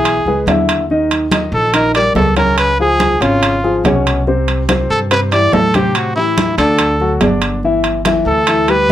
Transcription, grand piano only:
0.00 0.19 E3 medium
0.00 0.19 E4 medium
0.00 0.19 E5 medium
0.27 0.44 G#3 medium
0.27 0.44 G#4 medium
0.27 0.44 B4 medium
0.49 0.83 D3 medium
0.49 0.83 E4 medium
0.49 0.83 E5 medium
0.91 1.25 D#3 medium
0.91 1.25 D#4 medium
0.91 1.25 D#5 medium
1.32 1.67 D#3 medium
1.32 1.67 D#4 medium
1.32 1.67 D#5 medium
1.74 1.91 D#3 medium
1.74 1.91 D#4 medium
1.74 1.91 D#5 medium
1.96 2.30 G3 medium
1.96 2.30 G4 medium
1.96 2.30 A#4 medium
2.37 2.71 C#3 medium
2.37 2.71 C#4 medium
2.37 2.72 C#5 medium
2.79 3.14 F3 medium
2.79 3.14 F4 medium
2.79 3.14 G#4 medium
3.21 3.55 C#3 medium
3.21 3.56 C#4 medium
3.21 3.56 C#5 medium
3.64 3.81 F3 medium
3.64 3.81 F4 medium
3.64 3.81 G#4 medium
3.85 4.19 B2 medium
3.85 4.20 C#4 medium
3.85 4.20 C#5 medium
4.27 4.61 C3 medium
4.27 4.62 C4 medium
4.27 4.62 C5 medium
4.69 5.04 C3 medium
4.69 5.04 C4 medium
4.69 5.04 C5 medium
5.11 5.28 C3 medium
5.11 5.28 C4 medium
5.11 5.29 C5 medium
5.33 5.67 E3 medium
5.33 5.67 E4 medium
5.33 5.67 G4 medium
5.75 6.09 C3 medium
5.75 6.10 C4 medium
5.75 6.09 C5 medium
6.17 6.51 E3 medium
6.17 6.51 E4 medium
6.17 6.52 G4 medium
6.58 6.93 D3 medium
6.58 6.93 D4 medium
6.58 6.93 D5 medium
7.01 7.18 F#3 medium
7.01 7.18 F#4 medium
7.01 7.18 A4 medium
7.22 7.56 D3 medium
7.22 7.56 D4 medium
7.22 7.57 D5 medium
7.64 7.99 E3 medium
7.64 7.99 E4 medium
7.64 7.99 E5 medium
8.06 8.41 E3 medium
8.06 8.40 E4 medium
8.06 8.41 E5 medium
8.48 8.65 E3 medium
8.48 8.65 E4 medium
8.48 8.65 E5 medium
8.68 8.91 G3 medium
8.68 8.91 G4 medium
8.68 8.91 B4 medium

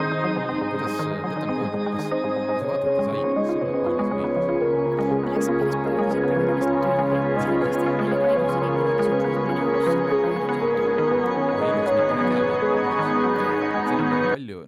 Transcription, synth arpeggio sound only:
0.11 0.16 D#3 medium
0.24 0.36 F#3 medium
0.36 0.44 C3 medium
0.49 0.61 C4 medium
0.61 0.69 G#2 medium
0.74 0.82 G#2 medium
0.86 0.94 G#2 medium
0.99 1.11 D#3 loud
1.11 1.19 G#2 medium
1.24 1.36 F#3 medium
1.36 1.44 D#3 medium
1.49 1.61 C4 medium
1.61 1.69 G#2 medium
1.74 1.82 G#3 medium
1.86 1.98 G#3 medium
1.99 2.04 D#3 medium
2.11 2.23 D#4 medium
2.24 2.29 G#2 medium
2.36 2.44 G#2 medium
2.49 2.53 G#2 loud
2.61 2.69 C#3 medium
2.74 2.82 C#3 medium
2.86 2.94 C#3 medium
2.99 3.11 G#3 medium
3.11 3.19 C#3 medium
3.24 3.36 B3 medium
3.36 3.44 G#3 medium
3.49 3.61 F4 medium
3.61 3.69 C#3 medium
3.74 3.82 C#4 medium
3.86 3.98 F4 medium
3.99 4.07 G#3 loud
4.11 4.16 G#3 medium
4.24 4.36 B3 medium
4.36 4.44 F3 medium
4.49 4.61 F4 medium
4.61 4.69 C#3 medium
4.74 4.82 C#3 medium
4.86 4.94 C#3 medium
4.99 5.11 G#3 loud
5.11 5.19 C#3 medium
5.24 5.36 B3 medium
5.36 5.44 G#3 medium
5.49 5.61 F4 medium
5.61 5.69 C#3 medium
5.74 5.82 C#4 medium
5.86 5.98 F4 medium
5.99 6.07 G#3 loud
6.11 6.16 G#3 medium
6.24 6.36 B3 medium
6.36 6.44 F3 medium
6.49 6.61 F4 medium
6.61 6.69 C#3 medium
6.74 6.82 C#3 medium
6.86 6.94 C#3 medium
6.99 7.11 G#3 loud
7.11 7.19 C#3 medium
7.24 7.36 B3 medium
7.36 7.44 G#3 medium
7.49 7.61 F4 medium
7.61 7.69 C#3 medium
7.74 7.82 C#4 medium
7.86 7.98 F4 medium
7.99 8.07 G#3 loud
8.11 8.16 G#3 medium
8.24 8.36 B3 medium
8.36 8.44 F3 medium
8.49 8.61 F4 medium
8.61 8.69 C#3 medium
8.74 8.82 C#3 medium
8.86 8.94 C#3 medium
8.99 9.11 G#3 loud
9.12 9.19 C#3 medium
9.24 9.36 B3 medium
9.36 9.44 G#3 medium
9.49 9.61 F4 medium
9.61 9.69 C#3 medium
9.74 9.82 C#4 medium
9.86 9.94 F3 loud
9.99 10.11 G#4 medium
10.11 10.23 C#4 medium
10.24 10.29 F3 medium
10.36 10.47 B3 medium
10.49 10.61 B3 loud
10.61 10.69 G#2 medium
10.74 10.82 G#2 medium
10.86 10.94 G#2 medium
10.99 11.11 D#3 loud
11.11 11.19 G#2 medium
11.24 11.36 F#3 medium
11.36 11.44 D#3 medium
11.49 11.61 B3 medium
11.61 11.69 G#2 medium
11.74 11.82 G#3 medium
11.86 11.98 B3 medium
11.99 12.07 D#3 loud
12.11 12.16 D#3 medium
12.24 12.36 F#3 medium
12.36 12.44 B2 medium
12.49 12.61 B3 medium
12.61 12.69 G#2 medium
12.74 12.82 G#2 medium
12.86 12.94 G#2 medium
12.99 13.11 D#3 loud
13.11 13.19 G#2 medium
13.24 13.36 F#3 medium
13.36 13.44 D#3 medium
13.49 13.61 B3 medium
13.61 13.69 G#2 medium
13.74 13.82 G#3 medium
13.86 13.98 B3 medium
13.99 14.07 D#3 loud
14.11 14.16 D#3 medium
14.24 14.35 F#3 medium

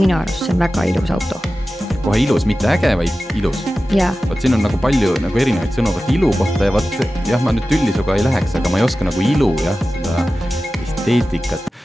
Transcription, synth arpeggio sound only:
0.28 0.33 D#3 medium
0.41 0.43 C4 loud
0.64 0.68 F3 loud
1.11 1.15 D#3 medium
1.21 1.24 C4 loud
1.44 1.49 F3 loud
1.90 1.96 D#3 medium
2.04 2.06 C4 loud
2.27 2.31 F3 loud
2.73 2.77 D#3 medium
2.83 2.87 C4 loud
3.07 3.12 F3 loud
3.53 3.59 D#3 medium
3.66 3.69 C4 loud
3.90 3.94 F3 loud
4.36 4.40 D#3 medium
4.46 4.49 C4 loud
4.69 4.75 F3 loud
4.93 4.96 C4 loud
5.06 5.10 F4 loud
5.29 5.35 F4 medium
5.52 5.57 C4 medium
5.99 6.03 D#3 medium
6.09 6.12 C4 loud
6.22 6.25 F3 medium
6.32 6.38 F3 loud
6.79 6.84 D#3 medium
6.92 6.94 C4 loud
7.02 7.05 F3 medium
7.15 7.19 F3 loud
7.62 7.66 D#3 medium
7.72 7.75 C4 loud
7.85 7.87 F3 medium
7.95 8.00 F3 loud
8.41 8.47 D#3 medium
8.55 8.57 C4 loud
8.65 8.68 F3 medium
8.78 8.82 F3 loud
9.25 9.29 D#3 medium
9.34 9.38 C4 loud
9.48 9.50 F3 medium
9.58 9.63 F3 loud
10.04 10.10 D#3 medium
10.18 10.20 C4 loud
10.28 10.31 F3 medium
10.41 10.45 F3 loud
10.87 10.91 D#3 medium
10.97 11.01 C4 loud
11.11 11.13 F3 medium
11.21 11.26 F3 loud

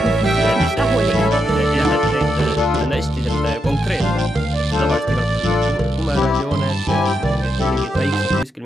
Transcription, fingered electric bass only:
0.06 0.49 A1 loud
0.60 0.67 E2 medium
0.78 1.06 A1 loud
1.14 1.42 A1 loud
1.49 1.92 D2 medium
2.03 2.10 A1 medium
2.21 2.50 D2 loud
2.57 2.85 D2 medium
2.93 3.50 D2 medium
3.64 3.93 A1 medium
4.00 4.29 A1 medium
4.36 4.93 D2 loud
5.08 5.36 A1 medium
5.44 5.73 A1 medium
5.80 6.37 C2 loud
6.52 6.80 G2 loud
6.88 7.16 G2 medium
7.23 7.81 C2 loud
7.95 8.24 G2 loud
8.31 8.43 G2 medium

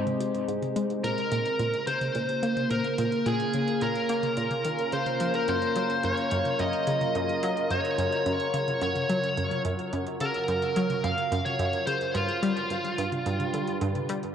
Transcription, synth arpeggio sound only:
0.20 0.36 C3 medium
0.48 0.63 G#2 loud
0.76 0.85 G#3 loud
1.04 1.13 A#2 medium
1.32 1.41 A#2 loud
1.59 1.75 A#2 loud
1.87 2.02 C#3 medium
2.15 2.30 A#2 loud
2.43 2.52 A#3 loud
2.71 2.80 A#2 medium
2.98 3.08 A#2 loud
3.26 3.41 A#2 loud
3.54 3.69 C#3 medium
3.82 3.97 A#2 loud
4.10 4.19 A#3 loud
4.37 4.46 A#2 medium
4.65 4.88 D#3 medium
4.93 5.08 C#3 medium
5.21 5.36 F3 medium
5.48 5.64 F#2 loud
5.76 5.85 F#3 loud
6.04 6.13 F#2 medium
6.32 6.41 F#2 loud
6.60 6.75 F#2 loud
6.87 7.03 C#3 medium
7.15 7.30 F#2 loud
7.43 7.52 F#3 loud
7.70 7.80 F#2 medium
7.98 8.07 F#2 loud
8.26 8.41 F#2 loud
8.54 8.69 C#3 medium
8.82 8.97 F#2 loud
9.10 9.19 F#3 loud
9.38 9.47 F#2 medium
9.65 9.74 F#2 loud
9.93 10.08 F#2 loud
10.21 10.36 C#3 medium
10.48 10.64 F#2 loud
10.76 10.85 F#3 loud
11.04 11.13 F#2 medium
11.32 11.41 F#2 loud
11.59 11.75 F#2 loud
11.87 12.02 C#3 medium
12.15 12.30 G2 loud
12.43 12.52 G3 loud
12.71 12.80 G2 medium
12.98 13.08 G2 loud
13.26 13.41 G2 loud
13.54 13.69 D3 medium
13.82 13.97 G2 loud
14.09 14.19 G3 loud

